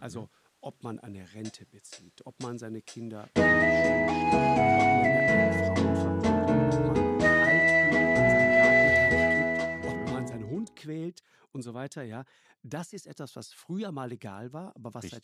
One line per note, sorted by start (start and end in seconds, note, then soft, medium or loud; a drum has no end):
1.45 closed hi-hat soft
1.92 closed hi-hat soft
2.40 closed hi-hat soft
2.88 closed hi-hat soft
3.36 4.28 E2 medium
3.36 4.30 E3 medium
3.36 3.80 B3 medium
3.36 3.81 D#4 medium
3.36 3.81 G#4 medium
3.36 3.64 D#5 medium
3.36 kick soft
3.36 cross-stick medium
3.36 closed hi-hat soft
3.60 4.10 E5 medium
3.60 closed hi-hat soft
3.84 4.30 B3 soft
3.84 4.30 D#4 soft
3.84 4.30 G#4 medium
3.84 closed hi-hat soft
4.08 4.58 G#5 medium
4.08 cross-stick medium
4.08 closed hi-hat soft
4.31 4.54 C#2 medium
4.31 5.25 C#3 soft
4.31 4.52 B3 medium
4.31 4.52 E4 soft
4.31 4.52 G#4 medium
4.31 kick soft
4.31 closed hi-hat soft
4.55 5.00 G#1 medium
4.55 5.24 B3 medium
4.55 5.24 E4 medium
4.55 5.24 G#4 medium
4.55 5.06 F#5 medium
4.55 closed hi-hat soft
4.79 cross-stick soft
4.79 closed hi-hat soft
5.03 5.26 C#2 medium
5.03 5.76 E5 medium
5.03 closed hi-hat soft
5.28 6.19 F#2 medium
5.28 6.21 F#2 medium
5.28 5.59 E3 medium
5.28 5.59 A3 medium
5.28 5.59 C#4 medium
5.28 kick medium
5.28 closed hi-hat soft
5.52 closed hi-hat soft
5.75 6.22 E3 medium
5.75 6.22 A3 soft
5.75 6.22 C#4 medium
5.75 cross-stick medium
5.75 closed hi-hat soft
6.00 closed hi-hat soft
6.23 7.17 F2 soft
6.23 6.46 F2 medium
6.23 6.43 D#3 soft
6.23 6.43 A3 medium
6.23 6.44 D4 medium
6.23 kick soft
6.23 cross-stick soft
6.23 closed hi-hat soft
6.47 6.92 C2 medium
6.47 6.91 D#3 medium
6.47 6.91 A3 medium
6.47 6.92 D4 medium
6.47 closed hi-hat soft
6.71 closed hi-hat soft
6.95 7.17 F2 medium
6.95 7.63 B3 medium
6.95 7.63 D#4 medium
6.95 7.63 G#4 medium
6.95 closed hi-hat soft
7.19 8.11 E2 medium
7.19 8.13 E3 medium
7.19 7.48 D#5 loud
7.19 kick soft
7.19 cross-stick soft
7.19 closed hi-hat soft
7.44 7.92 E5 medium
7.44 closed hi-hat soft
7.67 closed hi-hat soft
7.91 8.59 B3 medium
7.91 8.60 G#4 medium
7.91 10.52 E5 loud
7.91 cross-stick medium
7.91 closed hi-hat soft
8.15 8.37 B1 medium
8.15 9.09 B2 medium
8.15 kick soft
8.15 closed hi-hat soft
8.39 8.84 B1 medium
8.39 closed hi-hat soft
8.63 8.94 B3 medium
8.63 8.94 G#4 medium
8.63 cross-stick medium
8.63 closed hi-hat soft
8.87 9.09 E2 medium
8.87 closed hi-hat soft
9.11 10.03 E2 medium
9.11 10.04 E3 medium
9.11 9.58 B3 medium
9.11 9.59 G#4 medium
9.11 kick medium
9.11 closed hi-hat soft
9.35 closed hi-hat soft
9.59 cross-stick medium
9.59 closed hi-hat soft
9.83 10.51 B3 soft
9.83 10.51 G#4 medium
9.83 kick soft
9.83 closed hi-hat soft
10.06 10.29 B1 medium
10.06 11.00 B2 medium
10.06 kick medium
10.06 cross-stick medium
10.06 closed hi-hat soft
10.30 10.75 B1 medium
10.30 closed hi-hat soft
10.54 10.98 B3 medium
10.54 10.99 D#4 medium
10.54 10.99 G#4 medium
10.54 closed hi-hat soft
10.79 11.01 E2 medium
10.79 closed hi-hat soft